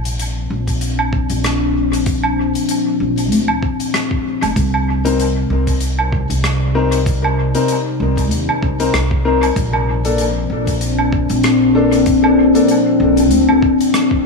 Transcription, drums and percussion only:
0.05 closed hi-hat
0.19 closed hi-hat
0.68 kick, closed hi-hat
0.81 closed hi-hat
0.99 low woodblock
1.13 kick
1.30 closed hi-hat
1.44 cross-stick, closed hi-hat
1.93 closed hi-hat
2.06 kick, closed hi-hat
2.23 low woodblock
2.55 closed hi-hat
2.69 closed hi-hat
3.18 closed hi-hat
3.32 closed hi-hat
3.48 low woodblock
3.63 kick
3.80 closed hi-hat
3.94 cross-stick, closed hi-hat
4.11 kick
4.42 closed hi-hat, low woodblock
4.56 kick, closed hi-hat
4.74 low woodblock
5.05 closed hi-hat
5.20 closed hi-hat
5.67 kick, closed hi-hat
5.80 closed hi-hat
5.99 low woodblock
6.12 kick
6.30 closed hi-hat
6.44 cross-stick, closed hi-hat
6.92 closed hi-hat
7.06 kick, closed hi-hat
7.24 low woodblock
7.55 closed hi-hat
7.68 closed hi-hat
8.17 kick, closed hi-hat
8.31 closed hi-hat
8.49 low woodblock
8.63 kick
8.80 closed hi-hat
8.94 cross-stick, closed hi-hat
9.11 kick
9.43 closed hi-hat, low woodblock
9.56 kick, closed hi-hat
9.73 low woodblock
10.05 closed hi-hat
10.18 closed hi-hat
10.67 kick, closed hi-hat
10.81 closed hi-hat
10.99 low woodblock
11.13 kick
11.29 closed hi-hat
11.43 cross-stick, closed hi-hat
11.92 closed hi-hat
12.06 kick, closed hi-hat
12.24 low woodblock
12.55 closed hi-hat
12.68 closed hi-hat
13.17 closed hi-hat
13.31 closed hi-hat
13.49 low woodblock
13.62 kick
13.81 closed hi-hat
13.94 cross-stick, closed hi-hat
14.11 kick

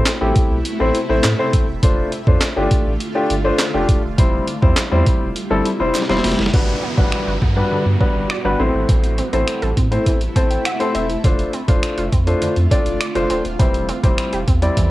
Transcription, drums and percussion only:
0.05 snare, clap, closed hi-hat
0.36 kick, closed hi-hat
0.65 closed hi-hat
0.95 closed hi-hat
1.23 snare, clap, closed hi-hat
1.53 kick, closed hi-hat
1.83 kick, closed hi-hat
2.12 closed hi-hat
2.27 kick
2.41 snare, clap, closed hi-hat
2.71 kick, closed hi-hat
3.00 closed hi-hat
3.30 closed hi-hat
3.58 snare, clap, closed hi-hat
3.89 kick, closed hi-hat
4.18 kick, closed hi-hat
4.47 closed hi-hat
4.62 kick
4.76 snare, clap, closed hi-hat
5.06 kick, closed hi-hat
5.36 closed hi-hat
5.65 closed hi-hat
5.95 snare, clap, closed hi-hat
6.02 snare
6.10 snare
6.17 snare
6.24 snare, open hi-hat
6.32 snare
6.39 snare
6.46 snare
6.54 kick, crash
6.98 kick
7.12 finger snap
7.42 kick
8.01 kick
8.30 finger snap
8.89 kick, closed hi-hat
9.04 closed hi-hat
9.18 closed hi-hat
9.33 closed hi-hat
9.48 finger snap, closed hi-hat
9.62 closed hi-hat
9.77 kick, closed hi-hat
9.92 closed hi-hat
10.06 kick, closed hi-hat
10.21 closed hi-hat
10.36 kick, closed hi-hat
10.51 closed hi-hat
10.65 finger snap, closed hi-hat
10.80 closed hi-hat
10.95 closed hi-hat
11.10 closed hi-hat
11.24 kick, closed hi-hat
11.39 closed hi-hat
11.53 closed hi-hat
11.68 kick, closed hi-hat
11.83 finger snap, closed hi-hat
11.98 closed hi-hat
12.12 kick, closed hi-hat
12.27 closed hi-hat
12.42 closed hi-hat
12.56 closed hi-hat
12.71 kick, closed hi-hat
12.86 closed hi-hat
13.01 finger snap, closed hi-hat
13.15 closed hi-hat
13.30 closed hi-hat
13.45 closed hi-hat
13.60 kick, closed hi-hat
13.74 closed hi-hat
13.89 closed hi-hat
14.04 kick, closed hi-hat
14.18 finger snap, closed hi-hat
14.33 closed hi-hat
14.48 kick, closed hi-hat
14.62 closed hi-hat
14.77 kick, closed hi-hat

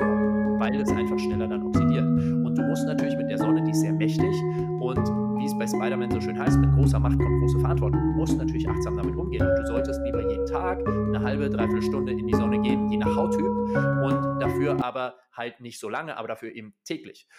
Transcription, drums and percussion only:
0.24 kendang slap
0.45 kendang slap
0.89 kendang slap, kendang high, kendang low
1.32 kendang slap, kendang low
1.54 kendang slap
1.74 kendang high, kendang low
1.95 kendang slap
2.16 kendang low
2.59 kendang slap
2.79 kendang slap
2.99 kendang slap, kendang high
3.59 kendang slap
3.80 kendang slap
4.19 kendang slap, kendang high, kendang low
4.59 kendang slap, kendang low
4.78 kendang slap
4.96 kendang low
5.16 kendang slap
5.73 kendang slap
6.11 kendang slap, kendang high, kendang low
6.29 kendang slap
6.47 kendang high, kendang low
6.65 kendang slap
6.83 kendang slap, kendang high
7.20 kendang slap, kendang low
7.75 kendang slap
7.94 kendang slap
8.11 kendang slap
8.29 kendang slap, kendang high
8.67 kendang low
9.03 kendang slap, kendang high
9.40 kendang high, kendang low
9.59 kendang slap
9.77 kendang slap, kendang high
10.13 kendang slap, kendang low
10.69 kendang slap
10.88 kendang slap
11.06 kendang slap
11.23 kendang slap
11.60 kendang low
11.96 kendang slap
12.33 kendang high, kendang low
12.69 kendang slap, kendang high
13.04 kendang slap, kendang low
13.58 kendang slap
13.76 kendang slap
13.93 kendang slap
14.11 kendang slap, kendang high
14.45 kendang low

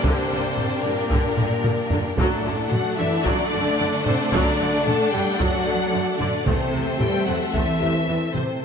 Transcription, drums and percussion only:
0.04 taiko
0.57 taiko low-mid
1.11 taiko
1.37 taiko low-mid
1.64 taiko low-mid
1.91 taiko low
2.18 taiko
2.72 taiko low-mid
3.26 taiko
4.06 taiko low-mid
4.33 taiko
4.87 taiko low-mid
5.40 taiko
6.20 taiko low-mid
6.47 taiko
7.00 taiko low-mid
7.54 taiko
8.34 taiko low-mid

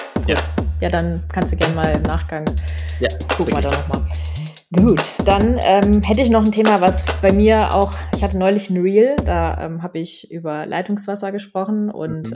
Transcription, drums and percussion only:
0.16 kick
0.37 snare, clap
0.58 kick
1.42 kick
1.63 snare, clap
1.84 kick
1.94 kick
2.05 kick
2.47 kick, closed hi-hat
2.57 closed hi-hat
2.68 closed hi-hat
2.78 closed hi-hat
2.89 closed hi-hat
3.10 closed hi-hat
3.20 closed hi-hat
3.31 snare, clap, closed hi-hat
3.36 closed hi-hat
3.41 closed hi-hat
3.47 closed hi-hat
3.52 kick, closed hi-hat
3.62 closed hi-hat
3.73 snare, clap, closed hi-hat
3.94 kick, closed hi-hat
4.15 closed hi-hat
4.25 closed hi-hat
4.36 closed hi-hat
4.46 closed hi-hat
4.57 closed hi-hat
4.78 kick, closed hi-hat
4.88 closed hi-hat
4.99 snare, clap, closed hi-hat
5.04 closed hi-hat
5.09 closed hi-hat
5.14 closed hi-hat
5.19 kick, closed hi-hat
5.30 kick, closed hi-hat
5.40 kick, closed hi-hat
5.61 closed hi-hat
5.82 kick, closed hi-hat
5.93 closed hi-hat
6.03 closed hi-hat
6.14 closed hi-hat
6.24 closed hi-hat
6.45 closed hi-hat
6.56 closed hi-hat
6.66 snare, clap, closed hi-hat
6.72 closed hi-hat
6.77 closed hi-hat
6.82 closed hi-hat
6.87 kick, closed hi-hat
6.98 closed hi-hat
7.08 snare, clap, closed hi-hat
7.29 kick, closed hi-hat
7.50 closed hi-hat
7.61 closed hi-hat
7.71 closed hi-hat
7.82 closed hi-hat
7.92 closed hi-hat
8.13 kick, open hi-hat
8.24 closed hi-hat
9.18 kick, floor tom

